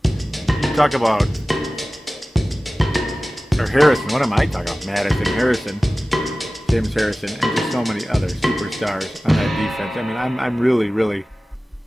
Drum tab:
CC |----------------|----------------|----------------|----------------|
HH |x-x-x-x-x-x-x-x-|x-x-x-x-x-x-x-x-|x-x-x-x-x-x-x-x-|x-x-x-x-x-x-x-x-|
SH |xxxxxxxxxxxxxxxx|xxxxxxxxxxxxxxxx|xxxxxxxxxxxxxxxx|xxxxxxxxxxxxxxxx|
SD |---rr-----r-----|---rr-----r-----|---rr-----r-----|---rr-----r-----|
FT |----------------|----------------|----------------|----------------|
BD |o--o----o-------|o--o----o-----o-|---o----o-----o-|--------o-------|

CC |x---------------|
HH |----------------|
SH |----------------|
SD |o---------------|
FT |o---------------|
BD |----------------|